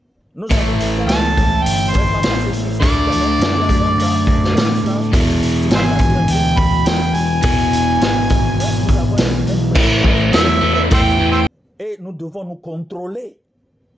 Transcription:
0.50 A1 A2 E3 A3, kick, open hi-hat
0.79 A1, open hi-hat
1.07 C#2 A5, snare, open hi-hat
1.37 C#2, kick, open hi-hat
1.62 G1 G5, open hi-hat
1.90 C5, open hi-hat
1.95 G1, kick
2.23 A1, snare, open hi-hat
2.52 A1, open hi-hat
2.80 D2 D3 A3 D4 D5, kick, open hi-hat
3.11 D2, open hi-hat
3.40 F#2, snare, open hi-hat
3.69 F#2, kick, open hi-hat
3.98 F#2, open hi-hat
4.27 F#2, kick, open hi-hat
4.44 snare
4.55 A2, snare, open hi-hat
4.84 A2, open hi-hat
5.12 E1 E2 B2 E3, kick, open hi-hat
5.41 E1, open hi-hat
5.70 G#1, snare, open hi-hat
5.75 C5 E5 G#5
5.99 G#1, kick, open hi-hat
6.28 D2, open hi-hat
6.32 G5
6.57 D2 B5, kick, open hi-hat
6.85 E1 G5, snare, open hi-hat
7.14 E1 G#5, open hi-hat
7.42 E1 E2 B2 E3, kick, open hi-hat
7.71 E1, open hi-hat
8.01 G#1, snare, open hi-hat
8.30 G#1, kick, open hi-hat
8.58 G#1, open hi-hat
8.88 G#1, kick, open hi-hat
9.17 B1, snare, open hi-hat
9.45 B1, open hi-hat
9.75 A1 A2 E3, kick, crash
10.04 A1 A2 E3, kick
10.32 E2 A2 F#3 E5, snare, open hi-hat
10.61 E2 A2 E3
10.74 E5
10.90 E2 A2 E3 C5 E5 G5, kick, open hi-hat
11.19 E2 A2 E3
11.32 C5 E5 G5

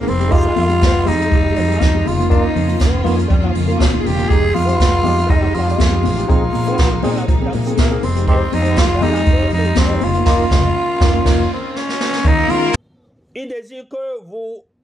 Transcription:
Already playing: G#3 A#3
0.06 F1 D#3 F3 G3 C4 F4, open hi-hat, high conga
0.20 G#3 D#4 G4, closed hi-hat
0.31 G#3 D#4 F4 G4, kick, closed hi-hat
0.44 muted conga
0.56 F2 F3, open hi-hat, high conga
0.69 G#3 D#4 G4, closed hi-hat
0.81 F1, kick, snare, closed hi-hat, muted conga
1.06 F2 G#3 D#4 G4, open hi-hat, high conga, low conga
1.21 closed hi-hat
1.30 F1, kick, closed hi-hat, muted conga, low conga
1.43 G#3 D#4 G4
1.55 F2 F3, open hi-hat
1.67 G#3 D#4 G4, closed hi-hat
1.80 F2, kick, snare, closed hi-hat, high conga
1.94 G#3 D#4 G4, muted conga
2.05 F1 C#3 G#3 A#3 C#4 F4, open hi-hat, high conga
2.18 A#3 D#4 F4, closed hi-hat
2.30 A#3 D#4 F4, kick, closed hi-hat
2.44 muted conga
2.55 F2 C#3 G#3, open hi-hat, high conga
2.68 A#3 D#4 F4, closed hi-hat
2.79 F1, kick, snare, closed hi-hat, muted conga
2.94 muted conga
3.04 F2 A#3 D#4 F4, open hi-hat, high conga, low conga
3.19 closed hi-hat
3.30 F2, kick, closed hi-hat, muted conga, low conga
3.43 A#3 D#4 F4, muted conga
3.55 F2 C#3 G#3, open hi-hat
3.67 A#3 D#4 F4, closed hi-hat
3.79 D#1, kick, snare, closed hi-hat, high conga
3.93 A#3 D#4 F4, muted conga
4.00 G#4
4.04 E1 C#3 G#3 G4, open hi-hat, high conga
4.18 A#3 D#4 F4, closed hi-hat
4.29 F1 G3 G#3 D#4 G4 G#4, kick, closed hi-hat, muted conga
4.42 muted conga
4.54 F2 F3 F4, open hi-hat, high conga
4.67 G#3 D#4 G4, closed hi-hat
4.80 F1, kick, snare, closed hi-hat
5.03 F2 G#3 D#4 G4, open hi-hat, high conga, low conga
5.19 closed hi-hat
5.29 F1 D#4, kick, closed hi-hat, low conga
5.42 G#3 D#4 G4, muted conga
5.54 F2 F3 F4, open hi-hat
5.66 G#3 D#4 G4, closed hi-hat
5.78 F2, kick, snare, closed hi-hat, muted conga, high conga
5.92 G#3 D#4 G4
6.03 A1 F3, open hi-hat, high conga
6.17 G#3 D#4 G4, closed hi-hat
6.28 A#1 C3 A#3 C4 D#4 F4 G#4, kick, closed hi-hat
6.53 A#2 F3, open hi-hat, high conga
6.66 C4 D#4 G#4, closed hi-hat
6.78 A#1, kick, snare, closed hi-hat
6.92 muted conga
7.03 A#2 C4 D#4 G#4, open hi-hat, high conga, low conga
7.17 closed hi-hat
7.28 A#1, kick, closed hi-hat, muted conga, low conga
7.41 C4 D#4 G#4, muted conga
7.52 A#2 F3, open hi-hat
7.66 C4 D#4 G#4, closed hi-hat
7.77 A#2 A#3, kick, snare, closed hi-hat, muted conga, high conga
7.90 C4 D#4 G#4
8.03 F1 D#3 F3 G3 G#3 C4 F4, open hi-hat, high conga
8.16 G#3 D#4 G4, closed hi-hat
8.27 G#3 C4 D#4 G4, kick, closed hi-hat, muted conga
8.52 F2 F3 D#4, open hi-hat, high conga
8.65 G#3 D#4 G4, closed hi-hat
8.76 F1 F4, kick, snare, closed hi-hat
9.01 F2 G#3 D#4 G4, open hi-hat, high conga, low conga
9.16 closed hi-hat
9.26 F1, kick, closed hi-hat, low conga
9.39 G#3 D#4 G4
9.50 F2 F3 D#4, open hi-hat
9.64 G#3 D#4 G4, closed hi-hat
9.75 F2 C4, kick, snare, closed hi-hat, high conga
9.89 G#3 D#4 G4, muted conga
10.01 F1 C#3 G#3 A#3 C#4 F4, open hi-hat, high conga
10.14 A#3 D#4 F4, closed hi-hat
10.25 F1 A#3 D#4 F4, kick, snare, crash
10.51 F1 C#3 G#3, kick, snare
11.01 F1 A#3 D#4 F4, kick, snare
11.25 F1 A#3 D#4 F4, kick, snare, crash
11.53 C4
11.76 C#4, snare
11.89 snare
12.01 snare
12.13 snare
12.23 D#2 D#3 G#3 A#3 C#4 D#4 F4 A#4, kick, closed hi-hat, muted conga
12.37 C#4 F4
12.48 D#3 G#3 C#4 F4, open hi-hat, high conga

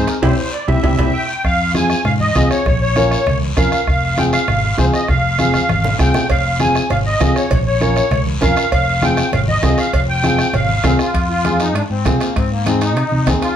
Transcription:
Already playing: C4 D#4 G#4
0.07 A#4, bombo rim, high timbale, short guiro
0.22 C2 C4 E4 G4 C5, bombo low, low conga, high timbale, long guiro
0.38 C5
0.53 D5
0.68 C2 C4 E4 G4 E5, bombo low, low conga, high timbale, long guiro
0.83 C2 C4 E4 G4, bombo low, low conga, high timbale, long guiro
0.98 C4 E4 G4, bombo low, low conga, high timbale, long guiro
1.13 G5
1.45 F2 F5, bombo low, bombo rim, long guiro
1.74 C4 F4 G#4 G#5, bombo rim, high conga, short guiro
1.90 bombo rim, short guiro
2.05 G#2 F5, bombo rim, low conga, long guiro
2.20 D#5, high conga
2.35 C2 C4 F4 G#4, bombo low, bombo rim, high conga, short guiro
2.51 C#5, bombo rim, short guiro
2.66 A#1 C#5, bombo low, bombo rim, low conga, long guiro
2.82 C#5
2.96 C#4 F4 A#4, bombo rim, high conga, short guiro
3.11 bombo rim, short guiro
3.26 C#2, bombo rim, low conga, long guiro
3.42 high conga
3.57 F2 C#4 F4 A#4 F5, bombo low, bombo rim, high conga, low conga, short guiro
3.72 bombo rim, short guiro
3.87 F1 F5, bombo low, bombo rim, long guiro
4.17 C4 F4 G#4 G5, bombo rim, high conga, short guiro
4.32 F5, bombo rim, short guiro
4.48 G#1, bombo rim, low conga, long guiro
4.77 C2 C4 F4 G#4 C5, bombo low, bombo rim, high conga, short guiro
4.94 D#5, bombo rim, short guiro
5.08 F1 F5, bombo low, bombo rim, low conga, long guiro
5.39 C4 F4 G#4, bombo rim, high conga, short guiro
5.54 bombo rim, high conga, short guiro
5.69 G#1, bombo rim, high conga, long guiro
5.84 low conga
5.99 C2 C4 F4 G#4 G5, bombo low, bombo rim, short guiro
6.14 bombo rim, low conga, short guiro
6.30 F1 F5, bombo low, bombo rim, cowbell, long guiro
6.59 C4 F4 G#4 G#5, bombo rim, high conga, short guiro
6.75 bombo rim, short guiro
6.90 G#1 F5, bombo rim, cowbell, low conga, long guiro
7.06 D#5
7.20 C2 C4 F4 G#4, bombo low, bombo rim, high conga, low timbale, short guiro
7.36 C#5, bombo rim, short guiro
7.51 A#1 C#5, bombo low, bombo rim, cowbell, low conga, long guiro
7.66 C#5
7.81 C#4 F4 A#4, bombo rim, high conga, short guiro
7.96 bombo rim, short guiro
8.11 C#2, bombo rim, cowbell, low conga, long guiro
8.27 high conga
8.41 F2 C#4 F4 A#4 F5, bombo low, bombo rim, high conga, low conga, short guiro
8.57 bombo rim, short guiro
8.72 F1 F5, bombo low, bombo rim, cowbell, long guiro
9.02 C4 F4 G#4 G5, bombo rim, high conga, short guiro
9.17 bombo rim, short guiro
9.32 G#1 F5, bombo rim, cowbell, low conga, long guiro
9.48 D#5, high conga
9.62 C2 C4 F4 G#4, bombo low, bombo rim, high conga, low timbale, short guiro
9.78 F5, bombo rim, short guiro
9.93 F1 F5, bombo low, bombo rim, cowbell, long guiro
10.09 G5
10.23 C4 F4 G#4, bombo rim, high conga, short guiro
10.39 bombo rim, short guiro
10.53 G#1 F5, bombo rim, cowbell, low conga, long guiro
10.69 high conga
10.84 C2 C4 F4 G#4, bombo low, bombo rim, high conga, low timbale, short guiro
10.99 F4, bombo rim, short guiro
11.14 F2, bombo low, bombo rim, high timbale, long guiro
11.30 F4
11.44 C4 F4 G#4, bombo rim, high conga, high timbale, short guiro
11.60 D#4, bombo rim, high timbale, short guiro
11.75 G#2 D4, bombo rim, high timbale, long guiro
11.90 G#2 C4
12.05 C2 C4 F4 G#4, bombo low, bombo rim, high conga, high timbale, low timbale, short guiro
12.21 A#3, bombo rim, high timbale, short guiro
12.36 G#2 C4, bombo low, bombo rim, high timbale, long guiro
12.51 A#3
12.66 C4 D#4 G#4, bombo rim, high conga, high timbale, short guiro
12.81 D#4, bombo rim, high timbale, short guiro
12.96 C3, bombo rim, high timbale, long guiro
13.12 C3, high conga
13.27 D#2 C4 D#4 G#4, bombo low, bombo rim, high conga, high timbale, low timbale, short guiro
13.42 F4, bombo rim, high timbale, short guiro

